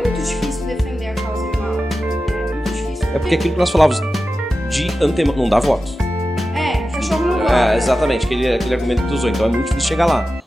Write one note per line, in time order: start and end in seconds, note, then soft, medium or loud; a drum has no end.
0.04 0.71 F1 medium
0.04 1.52 F3 medium
0.04 0.41 A3 medium
0.04 0.41 C4 medium
0.04 0.43 F4 medium
0.04 1.12 A4 medium
0.04 0.43 A4 medium
0.04 1.52 C5 medium
0.04 0.27 E5 medium
0.04 kick medium
0.04 closed hi-hat medium
0.23 1.53 F5 medium
0.23 closed hi-hat medium
0.42 0.60 A3 medium
0.42 0.60 C4 soft
0.42 0.60 F4 soft
0.42 0.58 A4 medium
0.42 snare loud
0.42 closed hi-hat medium
0.59 1.15 C4 soft
0.59 1.15 F4 soft
0.59 1.17 A4 medium
0.59 closed hi-hat medium
0.79 1.45 C2 medium
0.79 kick loud
0.79 closed hi-hat medium
0.98 closed hi-hat medium
1.15 1.34 A3 medium
1.15 1.35 C4 medium
1.15 1.34 F4 medium
1.15 1.33 A4 medium
1.15 1.79 C5 medium
1.15 snare loud
1.15 closed hi-hat medium
1.34 1.53 C4 soft
1.34 1.53 F4 soft
1.34 1.53 A4 soft
1.34 closed hi-hat medium
1.53 2.19 D2 medium
1.53 3.02 D3 medium
1.53 1.89 A3 medium
1.53 1.90 D4 medium
1.53 1.90 F4 medium
1.53 1.92 A4 medium
1.53 1.78 C5 medium
1.53 3.01 F5 medium
1.53 kick loud
1.53 closed hi-hat medium
1.73 closed hi-hat medium
1.78 3.00 D5 medium
1.78 2.02 D5 medium
1.90 2.09 A3 soft
1.90 2.09 D4 medium
1.90 2.08 F4 medium
1.90 2.07 A4 medium
1.90 snare loud
1.90 closed hi-hat medium
2.03 2.27 C5 medium
2.08 2.64 D4 soft
2.08 2.65 F4 soft
2.08 2.64 A4 medium
2.08 closed hi-hat medium
2.28 2.94 A1 medium
2.28 2.51 C5 medium
2.28 kick loud
2.28 closed hi-hat medium
2.47 closed hi-hat medium
2.52 2.87 A4 medium
2.64 2.83 A3 medium
2.64 2.84 D4 medium
2.64 2.84 F4 medium
2.64 2.82 A4 medium
2.64 snare loud
2.64 closed hi-hat medium
2.83 3.02 D4 soft
2.83 3.03 F4 soft
2.83 3.02 A4 soft
2.83 closed hi-hat medium
3.01 3.68 D2 medium
3.01 3.39 D3 medium
3.01 3.38 A#3 medium
3.01 3.38 D4 medium
3.01 3.40 G4 medium
3.01 3.60 A#4 medium
3.01 4.49 D5 medium
3.01 4.49 G5 medium
3.01 kick loud
3.01 closed hi-hat medium
3.22 closed hi-hat medium
3.39 3.58 A#3 medium
3.39 3.58 D4 medium
3.39 3.57 G4 medium
3.39 3.56 A4 medium
3.39 snare loud
3.39 closed hi-hat medium
3.57 4.12 D4 soft
3.57 4.13 G4 soft
3.57 4.13 A4 medium
3.57 3.88 D5 loud
3.57 closed hi-hat medium
3.77 4.42 G2 medium
3.77 kick loud
3.77 closed hi-hat medium
3.91 4.02 E5 loud
3.96 closed hi-hat medium
4.02 4.13 D5 medium
4.12 4.31 A#3 medium
4.12 4.32 D4 medium
4.12 4.32 G4 medium
4.12 4.30 A4 medium
4.12 4.27 D5 medium
4.12 snare loud
4.12 closed hi-hat medium
4.27 4.38 C5 medium
4.32 4.51 D4 soft
4.32 4.51 G4 soft
4.32 4.50 A4 medium
4.32 closed hi-hat medium
4.39 4.50 A#4 medium
4.50 5.16 C2 medium
4.50 4.88 C3 medium
4.50 4.88 E3 medium
4.50 4.86 G3 medium
4.50 4.88 C4 medium
4.50 4.87 E4 medium
4.50 5.59 C5 medium
4.50 4.89 C5 medium
4.50 kick loud
4.50 closed hi-hat medium
4.70 closed hi-hat medium
4.87 5.06 G3 medium
4.87 5.06 C4 medium
4.87 5.06 E4 medium
4.87 5.05 C5 medium
4.87 5.99 E5 medium
4.87 6.00 G5 medium
4.87 snare loud
4.87 closed hi-hat medium
5.06 5.60 G3 soft
5.06 5.61 C4 soft
5.06 5.62 E4 medium
5.06 5.62 C5 medium
5.06 closed hi-hat medium
5.26 5.91 G1 medium
5.26 kick loud
5.26 closed hi-hat medium
5.45 closed hi-hat medium
5.61 5.80 G3 medium
5.61 5.81 C4 medium
5.61 5.80 E4 medium
5.61 5.80 C5 medium
5.61 snare loud
5.61 closed hi-hat medium
5.81 5.99 G3 soft
5.81 5.98 C4 medium
5.81 5.99 E4 medium
5.81 5.99 C5 soft
5.81 closed hi-hat medium
5.99 6.65 F2 medium
5.99 7.49 F3 medium
5.99 6.35 A3 medium
5.99 6.36 C4 medium
5.99 6.38 F4 medium
5.99 6.51 A4 medium
5.99 6.37 A4 medium
5.99 kick medium
5.99 closed hi-hat medium
6.19 closed hi-hat medium
6.36 6.55 A3 medium
6.36 6.55 C4 medium
6.36 6.56 F4 medium
6.36 6.56 A4 medium
6.36 6.57 E5 medium
6.36 6.63 G5 medium
6.36 snare loud
6.36 closed hi-hat medium
6.56 7.11 C4 soft
6.56 7.13 F4 soft
6.56 6.84 A#4 medium
6.56 7.47 F5 medium
6.56 closed hi-hat medium
6.63 7.48 A5 medium
6.74 7.39 C2 medium
6.74 kick loud
6.74 closed hi-hat medium
6.93 7.10 D5 medium
6.93 closed hi-hat medium
7.11 7.30 A3 medium
7.11 7.30 C4 medium
7.11 7.30 F4 medium
7.11 7.28 A4 medium
7.11 7.38 C5 medium
7.11 snare loud
7.11 closed hi-hat medium
7.30 7.49 C4 soft
7.30 7.49 F4 soft
7.30 7.48 A4 soft
7.30 closed hi-hat medium
7.41 7.49 A4 medium
7.48 8.14 A#1 loud
7.48 7.85 A#2 medium
7.48 7.86 F3 medium
7.48 7.84 A#3 medium
7.48 7.85 D4 medium
7.48 7.86 F4 medium
7.48 7.86 A#4 medium
7.48 7.68 A#4 medium
7.48 8.95 F5 medium
7.48 7.70 A5 medium
7.48 kick loud
7.48 closed hi-hat medium
7.67 8.05 A4 medium
7.67 8.96 A#5 medium
7.67 closed hi-hat medium
7.85 8.04 A#3 medium
7.85 8.04 D4 medium
7.85 8.04 F4 medium
7.85 8.03 A#4 medium
7.85 snare loud
7.85 closed hi-hat medium
8.04 8.59 A#3 soft
8.04 8.60 D4 soft
8.04 8.60 F4 soft
8.04 8.60 A#4 medium
8.04 8.24 A#4 medium
8.04 closed hi-hat medium
8.23 8.55 A1 medium
8.23 8.75 G4 medium
8.23 kick loud
8.23 closed hi-hat medium
8.42 closed hi-hat medium
8.60 8.92 A#1 medium
8.60 8.78 A#3 medium
8.60 8.79 D4 medium
8.60 8.78 F4 medium
8.60 8.77 A#4 medium
8.60 snare loud
8.60 closed hi-hat medium
8.79 8.97 A#3 soft
8.79 8.98 D4 soft
8.79 8.97 F4 medium
8.79 8.97 A#4 medium
8.79 closed hi-hat medium
8.97 9.62 C2 medium
8.97 9.34 C3 medium
8.97 9.34 F3 medium
8.97 9.33 G3 medium
8.97 9.33 C4 medium
8.97 9.34 F4 medium
8.97 9.54 A#4 medium
8.97 9.35 C5 medium
8.97 9.71 F5 medium
8.97 9.71 G5 medium
8.97 kick loud
8.97 closed hi-hat medium
9.16 closed hi-hat medium
9.34 9.52 G3 medium
9.34 9.53 C4 medium
9.34 9.52 F4 medium
9.34 9.51 C5 medium
9.34 snare loud
9.34 closed hi-hat medium
9.52 9.69 G3 soft
9.52 9.70 C4 soft
9.52 9.71 F4 soft
9.52 9.70 C5 medium
9.52 9.82 C5 loud
9.52 closed hi-hat medium
9.70 10.36 C2 loud
9.70 10.08 C3 medium
9.70 10.08 E3 medium
9.70 10.06 G3 medium
9.70 10.07 C4 medium
9.70 10.08 E4 medium
9.70 10.08 C5 medium
9.70 9.91 F5 medium
9.70 10.40 G5 medium
9.70 kick loud
9.70 closed hi-hat medium
9.85 10.07 D5 loud
9.90 10.40 E5 medium
9.90 closed hi-hat medium
10.07 10.26 G3 medium
10.07 10.26 C4 medium
10.07 10.25 E4 medium
10.07 10.24 C5 medium
10.07 10.40 E5 medium
10.07 snare loud
10.07 closed hi-hat medium
10.26 10.40 G3 soft
10.26 10.40 C4 soft
10.26 10.40 E4 soft
10.26 10.40 C5 soft
10.26 closed hi-hat medium